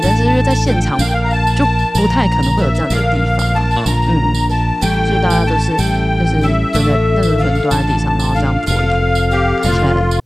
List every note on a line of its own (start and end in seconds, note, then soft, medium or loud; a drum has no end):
0.00 0.88 A1 medium
0.00 0.68 D4 medium
0.00 0.67 F4 medium
0.00 0.65 A4 medium
0.00 0.64 A5 loud
0.00 tambourine medium
0.05 0.68 A2 medium
0.05 0.68 D3 medium
0.05 0.68 A3 medium
0.51 tambourine medium
0.66 0.99 A3 medium
0.66 0.99 D4 medium
0.66 0.99 F4 medium
0.66 0.99 A4 medium
0.66 1.01 G5 medium
0.66 tambourine soft
0.99 1.83 A#1 medium
0.99 1.63 A#2 medium
0.99 1.63 D3 medium
0.99 1.61 F3 medium
0.99 1.63 A#3 medium
0.99 1.64 D4 medium
0.99 1.65 A#4 medium
0.99 1.07 F5 loud
0.99 tambourine medium
1.07 1.13 G5 medium
1.13 1.32 F5 loud
1.24 1.31 A#5 medium
1.31 1.97 A5 loud
1.31 tambourine soft
1.47 tambourine medium
1.62 1.94 F3 medium
1.62 1.94 A#3 medium
1.62 1.94 D4 medium
1.62 1.93 A#4 medium
1.79 tambourine soft
1.95 2.79 A#1 medium
1.95 2.60 A#2 medium
1.95 2.60 D3 medium
1.95 2.59 F3 medium
1.95 2.58 A#3 medium
1.95 2.57 D4 medium
1.95 2.56 A#4 medium
1.95 2.61 A#5 loud
1.95 tambourine medium
2.43 tambourine medium
2.57 2.90 F3 soft
2.57 2.90 A#3 soft
2.57 2.91 D4 soft
2.57 2.90 A#4 medium
2.57 2.92 E5 medium
2.57 tambourine soft
2.75 tambourine soft
2.90 3.75 A#1 medium
2.90 3.54 A#2 medium
2.90 3.55 D3 medium
2.90 3.53 F3 medium
2.90 3.54 A#3 medium
2.90 3.55 D4 medium
2.90 3.56 A#4 medium
2.90 3.57 F5 loud
2.90 tambourine medium
3.39 tambourine medium
3.54 3.86 F3 medium
3.54 3.85 A#3 medium
3.54 3.85 D4 medium
3.54 3.84 A#4 medium
3.54 3.88 A5 loud
3.71 tambourine soft
3.86 4.70 A#1 medium
3.86 4.51 A#2 soft
3.86 4.51 D3 medium
3.86 4.51 F3 medium
3.86 4.50 A#3 soft
3.86 4.49 D4 medium
3.86 4.48 A#4 medium
3.86 4.46 A#5 medium
3.86 tambourine medium
4.02 tambourine soft
4.34 tambourine medium
4.49 4.82 F3 soft
4.49 4.82 A#3 medium
4.49 4.83 D4 medium
4.49 4.82 A#4 medium
4.49 4.80 A5 medium
4.49 tambourine soft
4.81 5.67 A1 medium
4.81 5.46 A2 medium
4.81 5.46 E3 medium
4.81 5.45 G3 medium
4.81 5.46 C#4 medium
4.81 5.47 E4 medium
4.81 5.48 A4 medium
4.81 5.49 G5 loud
4.81 tambourine medium
5.30 tambourine medium
5.46 5.78 G3 soft
5.46 5.77 C#4 medium
5.46 5.77 E4 medium
5.46 5.76 A4 medium
5.46 5.80 A5 loud
5.62 tambourine soft
5.78 6.63 A1 medium
5.78 6.43 A2 medium
5.78 6.43 E3 medium
5.78 6.43 G3 medium
5.78 6.42 C#4 medium
5.78 6.41 E4 medium
5.78 6.41 A4 medium
5.78 6.45 G5 medium
5.78 tambourine medium
5.94 tambourine soft
6.41 6.74 G3 soft
6.41 6.74 C#4 medium
6.41 6.75 E4 medium
6.41 6.74 A4 medium
6.41 7.42 E5 medium
6.41 tambourine soft
6.73 7.59 A1 medium
6.73 7.38 A2 medium
6.73 7.39 D3 medium
6.73 7.38 A3 medium
6.73 7.38 D4 medium
6.73 7.40 F4 medium
6.73 7.41 A4 medium
6.73 tambourine medium
7.23 tambourine medium
7.38 7.71 A3 medium
7.38 7.70 D4 medium
7.38 7.70 F4 medium
7.38 7.69 A4 medium
7.38 7.69 F5 medium
7.55 tambourine soft
7.70 8.56 A1 medium
7.70 8.36 A2 medium
7.70 8.36 D3 medium
7.70 8.37 A3 medium
7.70 8.35 D4 medium
7.70 8.35 F4 medium
7.70 8.34 A4 medium
7.70 8.37 A5 medium
7.70 tambourine loud
7.88 tambourine soft
8.19 tambourine medium
8.35 8.66 A3 soft
8.35 8.67 D4 medium
8.35 8.67 F4 medium
8.35 8.67 A4 medium
8.35 8.65 F5 medium
8.35 tambourine soft
8.66 9.52 F1 medium
8.66 9.30 F3 medium
8.66 9.31 C4 medium
8.66 9.32 F4 medium
8.66 9.32 A4 medium
8.66 9.92 F5 loud
8.66 tambourine medium
9.15 tambourine medium
9.31 9.63 F3 medium
9.31 9.63 C4 medium
9.31 9.62 F4 medium
9.31 9.62 G4 loud
9.31 9.61 A4 medium
9.31 tambourine soft
9.63 10.20 F1 medium
9.63 10.20 F3 medium
9.63 10.20 C4 medium
9.63 10.20 F4 medium
9.63 10.20 A4 medium
9.63 tambourine medium
9.79 tambourine soft
10.11 tambourine medium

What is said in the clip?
但是因为在现场就不太可能会有这样的地方啊，嗯嗯，所以大家都是就是蹲在那时候就可能蹲在地上，然后这样破一破，看起来